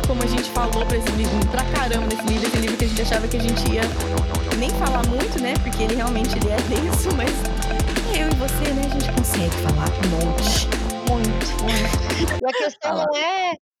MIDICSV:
0, 0, Header, 1, 5, 480
1, 0, Start_track
1, 0, Tempo, 344828
1, 52, Time_signature, 4, 2, 24, 8
1, 17255, End_track
2, 0, Start_track
2, 0, Title_t, "Analog synth pad"
2, 0, Program_c, 0, 89
2, 0, Note_on_c, 0, 57, 87
2, 0, Note_on_c, 0, 65, 79
2, 0, Note_on_c, 0, 72, 80
2, 53, Note_on_c, 0, 81, 95
2, 3837, Note_off_c, 0, 57, 0
2, 3837, Note_off_c, 0, 65, 0
2, 3837, Note_off_c, 0, 72, 0
2, 3854, Note_off_c, 0, 81, 0
2, 3892, Note_on_c, 0, 55, 88
2, 3892, Note_on_c, 0, 64, 80
2, 3892, Note_on_c, 0, 71, 81
2, 3892, Note_on_c, 0, 79, 94
2, 7693, Note_off_c, 0, 71, 0
2, 7733, Note_on_c, 0, 69, 79
2, 11516, Note_off_c, 0, 55, 0
2, 11516, Note_off_c, 0, 64, 0
2, 11534, Note_off_c, 0, 69, 0
2, 11570, Note_on_c, 0, 57, 86
2, 11570, Note_on_c, 0, 72, 81
2, 11571, Note_on_c, 0, 65, 80
2, 15356, Note_off_c, 0, 79, 0
2, 15411, Note_on_c, 0, 81, 96
2, 17255, Note_off_c, 0, 57, 0
2, 17255, Note_off_c, 0, 65, 0
2, 17255, Note_off_c, 0, 72, 0
2, 17255, Note_off_c, 0, 81, 0
2, 17255, End_track
3, 0, Start_track
3, 0, Title_t, "Wobble bass"
3, 0, Program_c, 1, 39
3, 772, Note_on_c, 1, 29, 100
3, 1473, Note_off_c, 1, 29, 0
3, 1492, Note_on_c, 1, 36, 100
3, 2193, Note_off_c, 1, 36, 0
3, 2692, Note_on_c, 1, 33, 99
3, 2913, Note_off_c, 1, 33, 0
3, 5092, Note_on_c, 1, 40, 97
3, 6272, Note_off_c, 1, 40, 0
3, 6292, Note_on_c, 1, 31, 98
3, 7473, Note_off_c, 1, 31, 0
3, 8932, Note_on_c, 1, 40, 95
3, 10113, Note_off_c, 1, 40, 0
3, 10131, Note_on_c, 1, 29, 99
3, 10592, Note_off_c, 1, 29, 0
3, 10612, Note_on_c, 1, 28, 93
3, 11313, Note_off_c, 1, 28, 0
3, 11331, Note_on_c, 1, 28, 100
3, 11552, Note_off_c, 1, 28, 0
3, 12772, Note_on_c, 1, 41, 96
3, 13952, Note_off_c, 1, 41, 0
3, 13972, Note_on_c, 1, 33, 96
3, 15153, Note_off_c, 1, 33, 0
3, 16611, Note_on_c, 1, 41, 98
3, 17255, Note_off_c, 1, 41, 0
3, 17255, End_track
4, 0, Start_track
4, 0, Title_t, "Detuned saw bass"
4, 0, Program_c, 2, 39
4, 51, Note_on_c, 2, 29, 97
4, 512, Note_off_c, 2, 29, 0
4, 2212, Note_on_c, 2, 29, 94
4, 2673, Note_off_c, 2, 29, 0
4, 3892, Note_on_c, 2, 28, 100
4, 5073, Note_off_c, 2, 28, 0
4, 7731, Note_on_c, 2, 28, 100
4, 8912, Note_off_c, 2, 28, 0
4, 11572, Note_on_c, 2, 29, 98
4, 12753, Note_off_c, 2, 29, 0
4, 15412, Note_on_c, 2, 29, 99
4, 16593, Note_off_c, 2, 29, 0
4, 17255, End_track
5, 0, Start_track
5, 0, Title_t, "Drums"
5, 48, Note_on_c, 9, 51, 82
5, 51, Note_on_c, 9, 36, 113
5, 52, Note_on_c, 9, 42, 86
5, 187, Note_off_c, 9, 51, 0
5, 190, Note_off_c, 9, 36, 0
5, 191, Note_off_c, 9, 42, 0
5, 292, Note_on_c, 9, 42, 100
5, 298, Note_on_c, 9, 51, 65
5, 431, Note_off_c, 9, 42, 0
5, 437, Note_off_c, 9, 51, 0
5, 523, Note_on_c, 9, 38, 118
5, 525, Note_on_c, 9, 51, 90
5, 532, Note_off_c, 9, 38, 0
5, 532, Note_on_c, 9, 38, 111
5, 532, Note_on_c, 9, 42, 81
5, 664, Note_off_c, 9, 51, 0
5, 671, Note_off_c, 9, 38, 0
5, 671, Note_off_c, 9, 42, 0
5, 767, Note_on_c, 9, 51, 69
5, 772, Note_on_c, 9, 42, 97
5, 889, Note_off_c, 9, 51, 0
5, 889, Note_on_c, 9, 51, 41
5, 892, Note_on_c, 9, 37, 37
5, 911, Note_off_c, 9, 42, 0
5, 1012, Note_on_c, 9, 42, 83
5, 1017, Note_off_c, 9, 51, 0
5, 1017, Note_on_c, 9, 51, 83
5, 1031, Note_off_c, 9, 37, 0
5, 1132, Note_on_c, 9, 37, 57
5, 1151, Note_off_c, 9, 42, 0
5, 1157, Note_off_c, 9, 51, 0
5, 1246, Note_on_c, 9, 51, 67
5, 1251, Note_on_c, 9, 36, 101
5, 1253, Note_on_c, 9, 42, 101
5, 1271, Note_off_c, 9, 37, 0
5, 1385, Note_off_c, 9, 51, 0
5, 1391, Note_off_c, 9, 36, 0
5, 1392, Note_off_c, 9, 42, 0
5, 1482, Note_on_c, 9, 51, 91
5, 1486, Note_on_c, 9, 38, 118
5, 1493, Note_off_c, 9, 38, 0
5, 1493, Note_on_c, 9, 38, 116
5, 1493, Note_on_c, 9, 42, 81
5, 1612, Note_on_c, 9, 36, 60
5, 1613, Note_on_c, 9, 37, 37
5, 1617, Note_off_c, 9, 38, 0
5, 1617, Note_on_c, 9, 38, 43
5, 1621, Note_off_c, 9, 51, 0
5, 1632, Note_off_c, 9, 42, 0
5, 1732, Note_on_c, 9, 42, 95
5, 1734, Note_off_c, 9, 38, 0
5, 1734, Note_on_c, 9, 38, 104
5, 1736, Note_on_c, 9, 51, 79
5, 1751, Note_off_c, 9, 36, 0
5, 1752, Note_off_c, 9, 37, 0
5, 1871, Note_off_c, 9, 42, 0
5, 1874, Note_off_c, 9, 38, 0
5, 1875, Note_off_c, 9, 51, 0
5, 1967, Note_on_c, 9, 51, 61
5, 1971, Note_on_c, 9, 36, 118
5, 1972, Note_on_c, 9, 42, 87
5, 2101, Note_off_c, 9, 51, 0
5, 2101, Note_on_c, 9, 51, 39
5, 2111, Note_off_c, 9, 36, 0
5, 2112, Note_off_c, 9, 42, 0
5, 2212, Note_on_c, 9, 42, 98
5, 2213, Note_off_c, 9, 51, 0
5, 2213, Note_on_c, 9, 51, 69
5, 2332, Note_off_c, 9, 51, 0
5, 2332, Note_on_c, 9, 51, 44
5, 2352, Note_off_c, 9, 42, 0
5, 2451, Note_off_c, 9, 51, 0
5, 2451, Note_on_c, 9, 51, 91
5, 2453, Note_on_c, 9, 38, 115
5, 2453, Note_on_c, 9, 42, 82
5, 2454, Note_off_c, 9, 38, 0
5, 2454, Note_on_c, 9, 38, 126
5, 2590, Note_off_c, 9, 51, 0
5, 2592, Note_off_c, 9, 42, 0
5, 2593, Note_off_c, 9, 38, 0
5, 2691, Note_on_c, 9, 51, 69
5, 2692, Note_on_c, 9, 37, 56
5, 2692, Note_on_c, 9, 42, 97
5, 2812, Note_off_c, 9, 37, 0
5, 2812, Note_on_c, 9, 37, 36
5, 2830, Note_off_c, 9, 51, 0
5, 2831, Note_off_c, 9, 42, 0
5, 2927, Note_on_c, 9, 51, 90
5, 2932, Note_on_c, 9, 42, 88
5, 2951, Note_off_c, 9, 37, 0
5, 3053, Note_on_c, 9, 37, 59
5, 3066, Note_off_c, 9, 51, 0
5, 3071, Note_off_c, 9, 42, 0
5, 3164, Note_on_c, 9, 38, 110
5, 3164, Note_on_c, 9, 51, 74
5, 3172, Note_on_c, 9, 36, 59
5, 3172, Note_on_c, 9, 42, 100
5, 3192, Note_off_c, 9, 37, 0
5, 3292, Note_off_c, 9, 38, 0
5, 3292, Note_off_c, 9, 51, 0
5, 3292, Note_on_c, 9, 38, 104
5, 3292, Note_on_c, 9, 51, 83
5, 3311, Note_off_c, 9, 36, 0
5, 3311, Note_off_c, 9, 42, 0
5, 3411, Note_off_c, 9, 38, 0
5, 3411, Note_on_c, 9, 38, 116
5, 3412, Note_off_c, 9, 38, 0
5, 3412, Note_on_c, 9, 38, 68
5, 3412, Note_on_c, 9, 42, 83
5, 3413, Note_off_c, 9, 51, 0
5, 3413, Note_on_c, 9, 51, 89
5, 3529, Note_off_c, 9, 38, 0
5, 3529, Note_on_c, 9, 38, 66
5, 3532, Note_on_c, 9, 36, 105
5, 3551, Note_off_c, 9, 42, 0
5, 3552, Note_off_c, 9, 51, 0
5, 3572, Note_off_c, 9, 38, 0
5, 3572, Note_on_c, 9, 38, 86
5, 3651, Note_on_c, 9, 42, 96
5, 3657, Note_on_c, 9, 51, 70
5, 3671, Note_off_c, 9, 36, 0
5, 3711, Note_off_c, 9, 38, 0
5, 3731, Note_on_c, 9, 38, 94
5, 3791, Note_off_c, 9, 42, 0
5, 3797, Note_off_c, 9, 51, 0
5, 3871, Note_off_c, 9, 38, 0
5, 3892, Note_on_c, 9, 36, 118
5, 3892, Note_on_c, 9, 42, 85
5, 3892, Note_on_c, 9, 49, 110
5, 3899, Note_on_c, 9, 51, 93
5, 4031, Note_off_c, 9, 36, 0
5, 4031, Note_off_c, 9, 42, 0
5, 4031, Note_off_c, 9, 49, 0
5, 4038, Note_off_c, 9, 51, 0
5, 4127, Note_on_c, 9, 51, 73
5, 4132, Note_on_c, 9, 42, 98
5, 4266, Note_off_c, 9, 51, 0
5, 4271, Note_off_c, 9, 42, 0
5, 4369, Note_on_c, 9, 38, 114
5, 4372, Note_off_c, 9, 38, 0
5, 4372, Note_on_c, 9, 38, 117
5, 4372, Note_on_c, 9, 42, 81
5, 4378, Note_on_c, 9, 51, 81
5, 4511, Note_off_c, 9, 38, 0
5, 4511, Note_off_c, 9, 42, 0
5, 4517, Note_off_c, 9, 51, 0
5, 4611, Note_on_c, 9, 51, 69
5, 4612, Note_on_c, 9, 42, 96
5, 4726, Note_off_c, 9, 51, 0
5, 4726, Note_on_c, 9, 51, 47
5, 4732, Note_on_c, 9, 37, 38
5, 4751, Note_off_c, 9, 42, 0
5, 4852, Note_on_c, 9, 42, 85
5, 4853, Note_off_c, 9, 51, 0
5, 4853, Note_on_c, 9, 51, 81
5, 4871, Note_off_c, 9, 37, 0
5, 4972, Note_on_c, 9, 37, 59
5, 4991, Note_off_c, 9, 42, 0
5, 4992, Note_off_c, 9, 51, 0
5, 5091, Note_on_c, 9, 36, 108
5, 5091, Note_on_c, 9, 42, 100
5, 5096, Note_on_c, 9, 51, 73
5, 5111, Note_off_c, 9, 37, 0
5, 5230, Note_off_c, 9, 36, 0
5, 5231, Note_off_c, 9, 42, 0
5, 5235, Note_off_c, 9, 51, 0
5, 5332, Note_on_c, 9, 38, 121
5, 5332, Note_on_c, 9, 42, 83
5, 5335, Note_off_c, 9, 38, 0
5, 5335, Note_on_c, 9, 38, 118
5, 5339, Note_on_c, 9, 51, 98
5, 5451, Note_off_c, 9, 38, 0
5, 5451, Note_on_c, 9, 36, 64
5, 5451, Note_on_c, 9, 38, 52
5, 5452, Note_on_c, 9, 37, 39
5, 5471, Note_off_c, 9, 42, 0
5, 5478, Note_off_c, 9, 51, 0
5, 5573, Note_off_c, 9, 38, 0
5, 5573, Note_on_c, 9, 38, 37
5, 5573, Note_on_c, 9, 42, 96
5, 5587, Note_on_c, 9, 51, 75
5, 5591, Note_off_c, 9, 36, 0
5, 5592, Note_off_c, 9, 37, 0
5, 5712, Note_off_c, 9, 38, 0
5, 5712, Note_off_c, 9, 42, 0
5, 5726, Note_off_c, 9, 51, 0
5, 5810, Note_on_c, 9, 51, 86
5, 5811, Note_on_c, 9, 36, 123
5, 5812, Note_on_c, 9, 42, 81
5, 5949, Note_off_c, 9, 51, 0
5, 5950, Note_off_c, 9, 36, 0
5, 5951, Note_off_c, 9, 42, 0
5, 6051, Note_on_c, 9, 36, 65
5, 6051, Note_on_c, 9, 42, 93
5, 6055, Note_on_c, 9, 51, 71
5, 6172, Note_off_c, 9, 51, 0
5, 6172, Note_on_c, 9, 51, 49
5, 6190, Note_off_c, 9, 36, 0
5, 6190, Note_off_c, 9, 42, 0
5, 6286, Note_on_c, 9, 38, 126
5, 6292, Note_off_c, 9, 38, 0
5, 6292, Note_on_c, 9, 38, 127
5, 6292, Note_on_c, 9, 42, 81
5, 6303, Note_off_c, 9, 51, 0
5, 6303, Note_on_c, 9, 51, 97
5, 6431, Note_off_c, 9, 38, 0
5, 6431, Note_off_c, 9, 42, 0
5, 6442, Note_off_c, 9, 51, 0
5, 6529, Note_on_c, 9, 51, 68
5, 6531, Note_on_c, 9, 42, 94
5, 6668, Note_off_c, 9, 51, 0
5, 6670, Note_off_c, 9, 42, 0
5, 6770, Note_on_c, 9, 51, 82
5, 6772, Note_on_c, 9, 42, 83
5, 6892, Note_on_c, 9, 37, 61
5, 6909, Note_off_c, 9, 51, 0
5, 6911, Note_off_c, 9, 42, 0
5, 7008, Note_on_c, 9, 51, 68
5, 7011, Note_on_c, 9, 36, 111
5, 7012, Note_on_c, 9, 42, 99
5, 7031, Note_off_c, 9, 37, 0
5, 7147, Note_off_c, 9, 51, 0
5, 7151, Note_off_c, 9, 36, 0
5, 7151, Note_off_c, 9, 42, 0
5, 7248, Note_on_c, 9, 51, 81
5, 7250, Note_on_c, 9, 38, 105
5, 7251, Note_off_c, 9, 38, 0
5, 7251, Note_on_c, 9, 38, 126
5, 7251, Note_on_c, 9, 42, 83
5, 7387, Note_off_c, 9, 51, 0
5, 7391, Note_off_c, 9, 38, 0
5, 7391, Note_off_c, 9, 42, 0
5, 7492, Note_on_c, 9, 42, 93
5, 7501, Note_on_c, 9, 51, 75
5, 7631, Note_off_c, 9, 42, 0
5, 7640, Note_off_c, 9, 51, 0
5, 7731, Note_on_c, 9, 36, 127
5, 7732, Note_on_c, 9, 42, 80
5, 7736, Note_on_c, 9, 51, 97
5, 7871, Note_off_c, 9, 36, 0
5, 7871, Note_off_c, 9, 42, 0
5, 7876, Note_off_c, 9, 51, 0
5, 7972, Note_on_c, 9, 42, 94
5, 7978, Note_on_c, 9, 51, 69
5, 8111, Note_off_c, 9, 42, 0
5, 8117, Note_off_c, 9, 51, 0
5, 8201, Note_on_c, 9, 38, 120
5, 8205, Note_on_c, 9, 51, 100
5, 8212, Note_off_c, 9, 38, 0
5, 8212, Note_on_c, 9, 38, 125
5, 8212, Note_on_c, 9, 42, 77
5, 8344, Note_off_c, 9, 51, 0
5, 8351, Note_off_c, 9, 38, 0
5, 8351, Note_off_c, 9, 42, 0
5, 8452, Note_on_c, 9, 42, 90
5, 8452, Note_on_c, 9, 51, 77
5, 8563, Note_off_c, 9, 51, 0
5, 8563, Note_on_c, 9, 51, 46
5, 8572, Note_on_c, 9, 37, 38
5, 8591, Note_off_c, 9, 42, 0
5, 8693, Note_on_c, 9, 42, 81
5, 8696, Note_off_c, 9, 51, 0
5, 8696, Note_on_c, 9, 51, 85
5, 8712, Note_off_c, 9, 37, 0
5, 8812, Note_on_c, 9, 37, 59
5, 8832, Note_off_c, 9, 42, 0
5, 8835, Note_off_c, 9, 51, 0
5, 8922, Note_on_c, 9, 51, 66
5, 8931, Note_on_c, 9, 36, 114
5, 8932, Note_on_c, 9, 42, 95
5, 8951, Note_off_c, 9, 37, 0
5, 9061, Note_off_c, 9, 51, 0
5, 9070, Note_off_c, 9, 36, 0
5, 9071, Note_off_c, 9, 42, 0
5, 9158, Note_on_c, 9, 51, 98
5, 9168, Note_on_c, 9, 38, 127
5, 9172, Note_off_c, 9, 38, 0
5, 9172, Note_on_c, 9, 38, 127
5, 9172, Note_on_c, 9, 42, 77
5, 9286, Note_off_c, 9, 38, 0
5, 9286, Note_on_c, 9, 38, 45
5, 9291, Note_on_c, 9, 36, 66
5, 9291, Note_on_c, 9, 37, 39
5, 9297, Note_off_c, 9, 51, 0
5, 9311, Note_off_c, 9, 42, 0
5, 9407, Note_on_c, 9, 51, 76
5, 9411, Note_off_c, 9, 38, 0
5, 9411, Note_on_c, 9, 38, 38
5, 9411, Note_on_c, 9, 42, 90
5, 9431, Note_off_c, 9, 36, 0
5, 9431, Note_off_c, 9, 37, 0
5, 9547, Note_off_c, 9, 51, 0
5, 9551, Note_off_c, 9, 38, 0
5, 9551, Note_off_c, 9, 42, 0
5, 9651, Note_on_c, 9, 36, 125
5, 9651, Note_on_c, 9, 42, 79
5, 9651, Note_on_c, 9, 51, 86
5, 9790, Note_off_c, 9, 36, 0
5, 9790, Note_off_c, 9, 42, 0
5, 9790, Note_off_c, 9, 51, 0
5, 9891, Note_on_c, 9, 36, 65
5, 9891, Note_on_c, 9, 42, 91
5, 9891, Note_on_c, 9, 51, 65
5, 10007, Note_off_c, 9, 51, 0
5, 10007, Note_on_c, 9, 51, 44
5, 10030, Note_off_c, 9, 36, 0
5, 10030, Note_off_c, 9, 42, 0
5, 10130, Note_off_c, 9, 51, 0
5, 10130, Note_on_c, 9, 51, 88
5, 10131, Note_on_c, 9, 38, 123
5, 10131, Note_on_c, 9, 42, 77
5, 10139, Note_off_c, 9, 38, 0
5, 10139, Note_on_c, 9, 38, 127
5, 10269, Note_off_c, 9, 51, 0
5, 10271, Note_off_c, 9, 42, 0
5, 10278, Note_off_c, 9, 38, 0
5, 10371, Note_on_c, 9, 51, 70
5, 10372, Note_on_c, 9, 37, 55
5, 10372, Note_on_c, 9, 42, 89
5, 10510, Note_off_c, 9, 51, 0
5, 10511, Note_off_c, 9, 37, 0
5, 10511, Note_off_c, 9, 42, 0
5, 10607, Note_on_c, 9, 51, 89
5, 10612, Note_on_c, 9, 42, 80
5, 10732, Note_on_c, 9, 37, 57
5, 10747, Note_off_c, 9, 51, 0
5, 10751, Note_off_c, 9, 42, 0
5, 10851, Note_on_c, 9, 36, 110
5, 10852, Note_on_c, 9, 42, 90
5, 10854, Note_on_c, 9, 51, 70
5, 10871, Note_off_c, 9, 37, 0
5, 10971, Note_on_c, 9, 38, 38
5, 10991, Note_off_c, 9, 36, 0
5, 10991, Note_off_c, 9, 42, 0
5, 10994, Note_off_c, 9, 51, 0
5, 11086, Note_off_c, 9, 38, 0
5, 11086, Note_on_c, 9, 38, 127
5, 11088, Note_on_c, 9, 51, 89
5, 11091, Note_off_c, 9, 38, 0
5, 11091, Note_on_c, 9, 38, 123
5, 11091, Note_on_c, 9, 42, 77
5, 11210, Note_off_c, 9, 38, 0
5, 11210, Note_on_c, 9, 38, 61
5, 11227, Note_off_c, 9, 51, 0
5, 11230, Note_off_c, 9, 42, 0
5, 11328, Note_on_c, 9, 51, 69
5, 11331, Note_on_c, 9, 42, 87
5, 11349, Note_off_c, 9, 38, 0
5, 11467, Note_off_c, 9, 51, 0
5, 11470, Note_off_c, 9, 42, 0
5, 11571, Note_on_c, 9, 36, 120
5, 11571, Note_on_c, 9, 42, 78
5, 11573, Note_on_c, 9, 51, 93
5, 11710, Note_off_c, 9, 36, 0
5, 11710, Note_off_c, 9, 42, 0
5, 11713, Note_off_c, 9, 51, 0
5, 11804, Note_on_c, 9, 51, 63
5, 11812, Note_on_c, 9, 42, 92
5, 11943, Note_off_c, 9, 51, 0
5, 11951, Note_off_c, 9, 42, 0
5, 12050, Note_on_c, 9, 51, 84
5, 12051, Note_on_c, 9, 38, 117
5, 12051, Note_on_c, 9, 42, 76
5, 12055, Note_off_c, 9, 38, 0
5, 12055, Note_on_c, 9, 38, 127
5, 12190, Note_off_c, 9, 42, 0
5, 12190, Note_off_c, 9, 51, 0
5, 12195, Note_off_c, 9, 38, 0
5, 12291, Note_on_c, 9, 42, 90
5, 12295, Note_on_c, 9, 51, 74
5, 12410, Note_off_c, 9, 51, 0
5, 12410, Note_on_c, 9, 51, 46
5, 12411, Note_on_c, 9, 37, 36
5, 12430, Note_off_c, 9, 42, 0
5, 12527, Note_off_c, 9, 51, 0
5, 12527, Note_on_c, 9, 51, 82
5, 12531, Note_on_c, 9, 42, 80
5, 12551, Note_off_c, 9, 37, 0
5, 12651, Note_on_c, 9, 37, 55
5, 12666, Note_off_c, 9, 51, 0
5, 12670, Note_off_c, 9, 42, 0
5, 12768, Note_on_c, 9, 51, 75
5, 12770, Note_on_c, 9, 42, 90
5, 12771, Note_on_c, 9, 36, 111
5, 12790, Note_off_c, 9, 37, 0
5, 12907, Note_off_c, 9, 51, 0
5, 12910, Note_off_c, 9, 42, 0
5, 12911, Note_off_c, 9, 36, 0
5, 13011, Note_on_c, 9, 38, 119
5, 13011, Note_on_c, 9, 42, 75
5, 13012, Note_off_c, 9, 38, 0
5, 13012, Note_on_c, 9, 38, 127
5, 13012, Note_on_c, 9, 51, 93
5, 13131, Note_on_c, 9, 37, 37
5, 13132, Note_on_c, 9, 36, 64
5, 13135, Note_off_c, 9, 38, 0
5, 13135, Note_on_c, 9, 38, 51
5, 13150, Note_off_c, 9, 42, 0
5, 13151, Note_off_c, 9, 51, 0
5, 13252, Note_off_c, 9, 38, 0
5, 13252, Note_on_c, 9, 38, 36
5, 13252, Note_on_c, 9, 42, 88
5, 13260, Note_on_c, 9, 51, 79
5, 13270, Note_off_c, 9, 37, 0
5, 13271, Note_off_c, 9, 36, 0
5, 13391, Note_off_c, 9, 38, 0
5, 13391, Note_off_c, 9, 42, 0
5, 13399, Note_off_c, 9, 51, 0
5, 13483, Note_on_c, 9, 51, 88
5, 13491, Note_on_c, 9, 36, 117
5, 13491, Note_on_c, 9, 42, 83
5, 13622, Note_off_c, 9, 51, 0
5, 13630, Note_off_c, 9, 42, 0
5, 13631, Note_off_c, 9, 36, 0
5, 13731, Note_on_c, 9, 51, 68
5, 13732, Note_on_c, 9, 36, 60
5, 13732, Note_on_c, 9, 42, 95
5, 13848, Note_off_c, 9, 51, 0
5, 13848, Note_on_c, 9, 51, 41
5, 13871, Note_off_c, 9, 36, 0
5, 13871, Note_off_c, 9, 42, 0
5, 13969, Note_off_c, 9, 51, 0
5, 13969, Note_on_c, 9, 51, 84
5, 13971, Note_on_c, 9, 38, 116
5, 13971, Note_on_c, 9, 42, 82
5, 13979, Note_off_c, 9, 38, 0
5, 13979, Note_on_c, 9, 38, 120
5, 14108, Note_off_c, 9, 51, 0
5, 14110, Note_off_c, 9, 42, 0
5, 14118, Note_off_c, 9, 38, 0
5, 14207, Note_on_c, 9, 51, 74
5, 14212, Note_on_c, 9, 42, 92
5, 14346, Note_off_c, 9, 51, 0
5, 14351, Note_off_c, 9, 42, 0
5, 14452, Note_on_c, 9, 42, 81
5, 14455, Note_on_c, 9, 51, 89
5, 14572, Note_on_c, 9, 37, 55
5, 14591, Note_off_c, 9, 42, 0
5, 14594, Note_off_c, 9, 51, 0
5, 14692, Note_on_c, 9, 36, 105
5, 14693, Note_on_c, 9, 42, 99
5, 14694, Note_on_c, 9, 51, 77
5, 14711, Note_off_c, 9, 37, 0
5, 14831, Note_off_c, 9, 36, 0
5, 14832, Note_off_c, 9, 42, 0
5, 14833, Note_off_c, 9, 51, 0
5, 14925, Note_on_c, 9, 38, 109
5, 14933, Note_off_c, 9, 38, 0
5, 14933, Note_on_c, 9, 38, 118
5, 14933, Note_on_c, 9, 42, 80
5, 14940, Note_on_c, 9, 51, 83
5, 15072, Note_off_c, 9, 38, 0
5, 15072, Note_off_c, 9, 42, 0
5, 15080, Note_off_c, 9, 51, 0
5, 15167, Note_on_c, 9, 51, 74
5, 15172, Note_on_c, 9, 42, 89
5, 15306, Note_off_c, 9, 51, 0
5, 15311, Note_off_c, 9, 42, 0
5, 15412, Note_on_c, 9, 36, 115
5, 15412, Note_on_c, 9, 42, 85
5, 15413, Note_on_c, 9, 51, 92
5, 15551, Note_off_c, 9, 36, 0
5, 15551, Note_off_c, 9, 42, 0
5, 15552, Note_off_c, 9, 51, 0
5, 15642, Note_on_c, 9, 51, 68
5, 15652, Note_on_c, 9, 42, 99
5, 15781, Note_off_c, 9, 51, 0
5, 15791, Note_off_c, 9, 42, 0
5, 15892, Note_on_c, 9, 38, 113
5, 15892, Note_on_c, 9, 42, 82
5, 15893, Note_on_c, 9, 51, 83
5, 15897, Note_off_c, 9, 38, 0
5, 15897, Note_on_c, 9, 38, 125
5, 16031, Note_off_c, 9, 42, 0
5, 16033, Note_off_c, 9, 51, 0
5, 16036, Note_off_c, 9, 38, 0
5, 16124, Note_on_c, 9, 51, 73
5, 16132, Note_on_c, 9, 42, 95
5, 16248, Note_off_c, 9, 51, 0
5, 16248, Note_on_c, 9, 51, 43
5, 16252, Note_on_c, 9, 37, 35
5, 16271, Note_off_c, 9, 42, 0
5, 16371, Note_on_c, 9, 42, 84
5, 16383, Note_off_c, 9, 51, 0
5, 16383, Note_on_c, 9, 51, 84
5, 16391, Note_off_c, 9, 37, 0
5, 16492, Note_on_c, 9, 37, 58
5, 16511, Note_off_c, 9, 42, 0
5, 16522, Note_off_c, 9, 51, 0
5, 16612, Note_on_c, 9, 36, 103
5, 16612, Note_on_c, 9, 42, 99
5, 16612, Note_on_c, 9, 51, 75
5, 16631, Note_off_c, 9, 37, 0
5, 16751, Note_off_c, 9, 36, 0
5, 16751, Note_off_c, 9, 42, 0
5, 16751, Note_off_c, 9, 51, 0
5, 16850, Note_on_c, 9, 51, 94
5, 16851, Note_on_c, 9, 38, 125
5, 16852, Note_off_c, 9, 38, 0
5, 16852, Note_on_c, 9, 38, 117
5, 16852, Note_on_c, 9, 42, 81
5, 16966, Note_off_c, 9, 38, 0
5, 16966, Note_on_c, 9, 38, 49
5, 16972, Note_on_c, 9, 36, 61
5, 16972, Note_on_c, 9, 37, 38
5, 16989, Note_off_c, 9, 51, 0
5, 16991, Note_off_c, 9, 42, 0
5, 17092, Note_off_c, 9, 38, 0
5, 17092, Note_on_c, 9, 38, 35
5, 17092, Note_on_c, 9, 42, 95
5, 17095, Note_on_c, 9, 51, 67
5, 17111, Note_off_c, 9, 36, 0
5, 17111, Note_off_c, 9, 37, 0
5, 17231, Note_off_c, 9, 38, 0
5, 17231, Note_off_c, 9, 42, 0
5, 17234, Note_off_c, 9, 51, 0
5, 17255, End_track
0, 0, End_of_file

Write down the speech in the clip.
como a gente falou para esse pra caramba nesse livro, esse livro que a gente achava que a gente ia nem falar muito, né? Porque ele realmente ele é denso, mas é eu e você, né, a gente consegue falar um monte. Muito, muito. E a questão não é